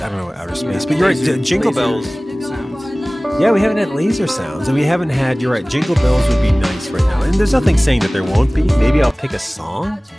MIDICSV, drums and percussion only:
0, 0, Header, 1, 2, 480
1, 0, Start_track
1, 0, Tempo, 681818
1, 358, Time_signature, 4, 2, 24, 8
1, 6411, End_track
2, 0, Start_track
2, 0, Title_t, "Drums"
2, 4097, Note_on_c, 9, 38, 86
2, 4167, Note_off_c, 9, 38, 0
2, 4197, Note_on_c, 9, 36, 115
2, 4197, Note_on_c, 9, 49, 89
2, 4201, Note_on_c, 9, 42, 92
2, 4268, Note_off_c, 9, 36, 0
2, 4268, Note_off_c, 9, 49, 0
2, 4272, Note_off_c, 9, 42, 0
2, 4441, Note_on_c, 9, 42, 72
2, 4512, Note_off_c, 9, 42, 0
2, 4572, Note_on_c, 9, 36, 92
2, 4642, Note_off_c, 9, 36, 0
2, 4675, Note_on_c, 9, 39, 98
2, 4678, Note_on_c, 9, 38, 120
2, 4681, Note_on_c, 9, 42, 89
2, 4746, Note_off_c, 9, 39, 0
2, 4749, Note_off_c, 9, 38, 0
2, 4751, Note_off_c, 9, 42, 0
2, 4813, Note_on_c, 9, 42, 61
2, 4884, Note_off_c, 9, 42, 0
2, 4920, Note_on_c, 9, 42, 73
2, 4921, Note_on_c, 9, 36, 95
2, 4990, Note_off_c, 9, 42, 0
2, 4991, Note_off_c, 9, 36, 0
2, 5161, Note_on_c, 9, 42, 86
2, 5231, Note_off_c, 9, 42, 0
2, 5394, Note_on_c, 9, 36, 97
2, 5401, Note_on_c, 9, 42, 62
2, 5465, Note_off_c, 9, 36, 0
2, 5471, Note_off_c, 9, 42, 0
2, 5640, Note_on_c, 9, 42, 96
2, 5642, Note_on_c, 9, 39, 86
2, 5645, Note_on_c, 9, 38, 110
2, 5710, Note_off_c, 9, 42, 0
2, 5713, Note_off_c, 9, 39, 0
2, 5716, Note_off_c, 9, 38, 0
2, 5878, Note_on_c, 9, 36, 99
2, 5881, Note_on_c, 9, 42, 73
2, 5949, Note_off_c, 9, 36, 0
2, 5951, Note_off_c, 9, 42, 0
2, 6117, Note_on_c, 9, 36, 112
2, 6122, Note_on_c, 9, 42, 92
2, 6188, Note_off_c, 9, 36, 0
2, 6192, Note_off_c, 9, 42, 0
2, 6362, Note_on_c, 9, 42, 68
2, 6411, Note_off_c, 9, 42, 0
2, 6411, End_track
0, 0, End_of_file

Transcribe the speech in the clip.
I don't know outer space, but you're laser- right. Jingle bells. sounds. Yeah, we haven't had laser sounds, and we haven't had. You're right. Jingle bells would be nice right now, and there's nothing mm-hmm. saying that there won't be. Maybe I'll pick a song.